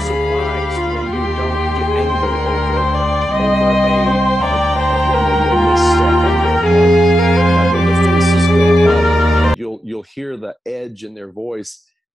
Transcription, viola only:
0, 0, Header, 1, 2, 480
1, 0, Start_track
1, 0, Key_signature, -3, "minor"
1, 0, Tempo, 736196
1, 734, Time_signature, 6, 3, 24, 8
1, 3607, Tempo, 743494
1, 6196, End_track
2, 0, Start_track
2, 0, Title_t, "Viola"
2, 0, Program_c, 0, 41
2, 19, Note_on_c, 0, 68, 58
2, 253, Note_on_c, 0, 67, 58
2, 263, Note_off_c, 0, 68, 0
2, 495, Note_on_c, 0, 65, 56
2, 505, Note_off_c, 0, 67, 0
2, 733, Note_on_c, 0, 67, 65
2, 742, Note_off_c, 0, 65, 0
2, 1216, Note_on_c, 0, 68, 64
2, 1226, Note_off_c, 0, 67, 0
2, 1333, Note_off_c, 0, 68, 0
2, 1338, Note_on_c, 0, 72, 64
2, 1451, Note_on_c, 0, 70, 74
2, 1461, Note_off_c, 0, 72, 0
2, 1803, Note_on_c, 0, 72, 65
2, 1813, Note_off_c, 0, 70, 0
2, 1918, Note_on_c, 0, 74, 71
2, 1928, Note_off_c, 0, 72, 0
2, 2159, Note_on_c, 0, 75, 84
2, 2169, Note_off_c, 0, 74, 0
2, 2648, Note_on_c, 0, 72, 74
2, 2658, Note_off_c, 0, 75, 0
2, 2884, Note_on_c, 0, 74, 85
2, 2894, Note_off_c, 0, 72, 0
2, 3115, Note_off_c, 0, 74, 0
2, 3119, Note_on_c, 0, 72, 83
2, 3350, Note_on_c, 0, 70, 86
2, 3360, Note_off_c, 0, 72, 0
2, 3592, Note_on_c, 0, 65, 91
2, 3601, Note_off_c, 0, 70, 0
2, 4076, Note_on_c, 0, 67, 73
2, 4085, Note_off_c, 0, 65, 0
2, 4201, Note_on_c, 0, 70, 81
2, 4211, Note_off_c, 0, 67, 0
2, 4314, Note_on_c, 0, 68, 86
2, 4324, Note_off_c, 0, 70, 0
2, 4673, Note_on_c, 0, 70, 75
2, 4682, Note_off_c, 0, 68, 0
2, 4788, Note_on_c, 0, 72, 84
2, 4798, Note_off_c, 0, 70, 0
2, 5035, Note_on_c, 0, 67, 86
2, 5045, Note_off_c, 0, 72, 0
2, 5516, Note_off_c, 0, 67, 0
2, 5520, Note_on_c, 0, 68, 84
2, 5762, Note_on_c, 0, 70, 86
2, 5772, Note_off_c, 0, 68, 0
2, 6129, Note_on_c, 0, 72, 78
2, 6138, Note_off_c, 0, 70, 0
2, 6196, Note_off_c, 0, 72, 0
2, 6196, End_track
0, 0, End_of_file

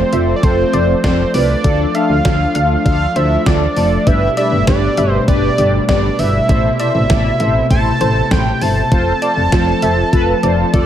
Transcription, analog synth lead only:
0, 0, Header, 1, 2, 480
1, 0, Start_track
1, 0, Tempo, 606061
1, 1302, Time_signature, 4, 2, 24, 8
1, 8596, End_track
2, 0, Start_track
2, 0, Title_t, "Analog synth lead"
2, 0, Program_c, 0, 81
2, 0, Note_on_c, 0, 72, 97
2, 282, Note_off_c, 0, 72, 0
2, 287, Note_on_c, 0, 74, 73
2, 343, Note_on_c, 0, 72, 100
2, 354, Note_off_c, 0, 74, 0
2, 818, Note_off_c, 0, 72, 0
2, 823, Note_on_c, 0, 72, 97
2, 1046, Note_off_c, 0, 72, 0
2, 1063, Note_on_c, 0, 74, 108
2, 1543, Note_on_c, 0, 77, 114
2, 1554, Note_off_c, 0, 74, 0
2, 2258, Note_off_c, 0, 77, 0
2, 2263, Note_on_c, 0, 77, 110
2, 2503, Note_on_c, 0, 76, 102
2, 2515, Note_off_c, 0, 77, 0
2, 2743, Note_on_c, 0, 74, 104
2, 2755, Note_off_c, 0, 76, 0
2, 3224, Note_on_c, 0, 76, 110
2, 3235, Note_off_c, 0, 74, 0
2, 3459, Note_off_c, 0, 76, 0
2, 3464, Note_on_c, 0, 76, 101
2, 3686, Note_off_c, 0, 76, 0
2, 3703, Note_on_c, 0, 74, 102
2, 4051, Note_off_c, 0, 74, 0
2, 4051, Note_on_c, 0, 72, 102
2, 4151, Note_off_c, 0, 72, 0
2, 4184, Note_on_c, 0, 74, 111
2, 4631, Note_off_c, 0, 74, 0
2, 4663, Note_on_c, 0, 74, 99
2, 4903, Note_on_c, 0, 76, 115
2, 4915, Note_off_c, 0, 74, 0
2, 5379, Note_off_c, 0, 76, 0
2, 5383, Note_on_c, 0, 76, 119
2, 6071, Note_off_c, 0, 76, 0
2, 6103, Note_on_c, 0, 81, 119
2, 6584, Note_on_c, 0, 79, 108
2, 6596, Note_off_c, 0, 81, 0
2, 6824, Note_on_c, 0, 81, 127
2, 6836, Note_off_c, 0, 79, 0
2, 8499, Note_off_c, 0, 81, 0
2, 8503, Note_on_c, 0, 69, 105
2, 8596, Note_off_c, 0, 69, 0
2, 8596, End_track
0, 0, End_of_file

